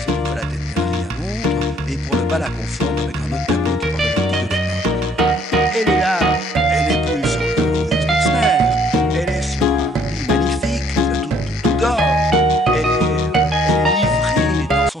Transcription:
Already playing: clean electric guitar D5
0.07 fingered electric bass D2, nylon-string guitar D4 F4 A#4, high conga, high timbale, short guiro
0.25 high timbale, short guiro
0.42 fingered electric bass D2, high conga, high timbale, long guiro
0.76 fingered electric bass F2, nylon-string guitar D4 F4 A#4, high conga, high timbale, short guiro
0.93 high timbale, short guiro
1.10 fingered electric bass A#1, high conga, high timbale, long guiro
1.44 fingered electric bass D2, nylon-string guitar D4 F4 A#4, high conga, high timbale, short guiro
1.61 high timbale, short guiro
1.78 fingered electric bass D2, high conga, high timbale, long guiro
2.12 fingered electric bass F2, nylon-string guitar D4 F4 A#4, high conga, high timbale, low timbale, short guiro
2.30 high timbale, short guiro
2.46 fingered electric bass A#1, high conga, high timbale, long guiro
2.80 fingered electric bass D2, nylon-string guitar D4 F4 A#4, high conga, high timbale, short guiro
2.97 high timbale, short guiro
3.14 fingered electric bass D2, high conga, high timbale, long guiro
3.32 nylon-string guitar F5
3.48 fingered electric bass F2, nylon-string guitar D4 F4 G#4 D5, high conga, high timbale, low timbale, short guiro
3.65 nylon-string guitar A#4, high timbale, short guiro
3.82 fingered electric bass D#2, clean electric guitar A#4, high conga, high timbale, long guiro
3.99 clean electric guitar D5
4.16 fingered electric bass F#2, nylon-string guitar D#4 F#4 A#4, high conga, high timbale, short guiro
4.33 clean electric guitar D#5, high timbale, short guiro
4.51 fingered electric bass F#2, clean electric guitar D#5, high conga, high timbale, long guiro
4.84 fingered electric bass A#1, nylon-string guitar D#4 F#4 A#4, high conga, high timbale, low timbale, short guiro
4.92 clean electric guitar D5
5.02 high timbale, short guiro
5.18 fingered electric bass D#2, nylon-string guitar D#4 F#4 A#4, clean electric guitar A#4 D#5 F#5, high conga, high timbale, long guiro
5.52 fingered electric bass D#2, nylon-string guitar D#4 F#4 A#4, clean electric guitar A#4 D#5 F#5, high conga, high timbale, long guiro
5.86 fingered electric bass D#2, nylon-string guitar D#4 F#4 A#4, clean electric guitar A#4 D#5 F#5, high conga, high timbale
6.20 fingered electric bass D#2, nylon-string guitar D#4 F#4 A#4, clean electric guitar A#4 D#5 F#5, high conga, high timbale, long guiro
6.55 fingered electric bass D#2, clean electric guitar F5, cowbell, high conga, low conga, long guiro
6.89 nylon-string guitar D#4 F#4 A#4, clean electric guitar D#5, high conga, short guiro
7.06 clean electric guitar B4, short guiro
7.23 fingered electric bass A#1, clean electric guitar A#4, cowbell, high conga, low conga, long guiro
7.40 clean electric guitar A#4
7.57 fingered electric bass D#2, nylon-string guitar D#4 F#4 A#4, high conga, low conga, low timbale, short guiro
7.74 short guiro
7.91 fingered electric bass D#2, clean electric guitar D#5, cowbell, high conga, low conga, long guiro
8.09 clean electric guitar F5
8.25 nylon-string guitar D#4 F#4 C#5, high conga, short guiro
8.42 clean electric guitar F#5, short guiro
8.59 fingered electric bass A#1, cowbell, high conga, low conga, long guiro
8.93 fingered electric bass D#2, nylon-string guitar D#4 F#4 A#4, high conga, low conga, low timbale, short guiro
9.10 short guiro
9.27 fingered electric bass C#2, cowbell, high conga, long guiro
9.61 nylon-string guitar C#4 F4 G#4, high conga, short guiro
9.79 short guiro
9.95 fingered electric bass G#1, cowbell, high conga, low conga, long guiro
10.28 fingered electric bass C#2, nylon-string guitar C#4 F4 G#4, high conga, low timbale, short guiro
10.46 short guiro
10.63 fingered electric bass C#2, cowbell, high conga, long guiro
10.96 nylon-string guitar C#4 F4 G#4, high conga, short guiro
11.14 short guiro
11.30 fingered electric bass G#1, cowbell, high conga, low conga, long guiro
11.64 fingered electric bass C#2, nylon-string guitar C#4 F4 G#4, high conga, low conga, low timbale, short guiro
11.82 short guiro
11.98 fingered electric bass D#2, clarinet D#5, clean electric guitar G#5, cowbell, high conga, long guiro
12.32 nylon-string guitar D#4 F#4 A#4, clarinet A#4, clean electric guitar F#5, high conga, short guiro
12.50 short guiro
12.66 fingered electric bass A#1, clarinet F#4, clean electric guitar D#5, cowbell, high conga, low conga, long guiro
12.84 clarinet F#4, clean electric guitar D#5
13.00 fingered electric bass D#2, nylon-string guitar D#4 F#4 A#4, high conga, short guiro
13.18 short guiro
13.34 fingered electric bass D#2, clarinet A#4, clean electric guitar F#5, cowbell, high conga, low conga, long guiro
13.52 clarinet D#5, clean electric guitar G#5
13.68 nylon-string guitar D#4 F#4 A#4, high conga, short guiro
13.85 clarinet D#5, clean electric guitar A#5, short guiro
14.02 fingered electric bass A#1, cowbell, high conga, low conga, long guiro
14.36 fingered electric bass D#2, nylon-string guitar D#4 F#4 C#5, high conga, low conga, short guiro
14.54 short guiro
14.70 fingered electric bass C#2, clarinet G#4, clean electric guitar F5, cowbell, high conga, long guiro

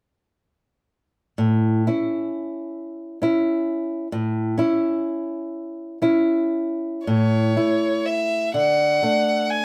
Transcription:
1.38 nylon-string guitar A2
1.87 nylon-string guitar C#4 E4
3.22 nylon-string guitar C#4 E4
4.12 nylon-string guitar A2
4.58 nylon-string guitar C#4 E4
6.02 nylon-string guitar C#4 E4
7.07 nylon-string guitar A2, violin C#5
7.56 nylon-string guitar A3 E4
8.06 violin E5
8.54 nylon-string guitar D3, violin F#5
9.02 nylon-string guitar A3 D4
9.49 violin G#5

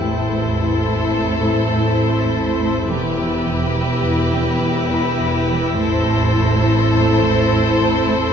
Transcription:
Already playing: synth drone E2, viola section E4, harp E4 E5, synth texture E5
0.01 double bass section A1, cello section A2, french horn section C4 A4, violin section A4 C5, synth texture A4 C5, harp G5
0.31 cello section A2
0.59 cello section A2
0.88 cello section A3
1.17 cello section A3
1.45 cello section A2
1.75 cello section A2
2.03 cello section A2
2.32 cello section A3
2.61 cello section A3
2.89 double bass section E1, cello section E2, synth drone E2, french horn section B3 G4, viola section E4, synth texture G4 B4 E5, violin section G4 B4 E6
3.19 cello section E2
3.48 cello section E2, violin section A#6
3.76 cello section E3
4.05 cello section E3
4.34 cello section E2
4.62 cello section E2
4.92 cello section E2, harp B5
5.20 cello section E3
5.48 cello section E3
5.77 double bass section A1, cello section A2, french horn section C4 A4, synth texture A4 C5, violin section A4 C5
6.06 cello section A2
6.35 cello section A2
6.65 cello section A3
6.94 cello section A3
7.22 cello section A2
7.51 cello section A2
7.81 cello section A2
8.09 cello section A3

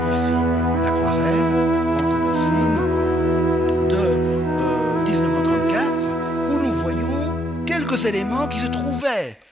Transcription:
Already playing: synth drone E2, ambient pad E3 B3 B4, duduk B3
0.76 duduk E4
2.34 duduk D#4
2.75 bronze metallophone F#4, duduk F#4
2.87 duduk E4
4.43 duduk D#4
4.95 duduk E4
6.01 duduk E4
8.12 duduk B3

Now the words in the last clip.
ici euh, une aquarelle, encre de Chine, de 1934, euh, où nous voyons quelques éléments qui se trouvaient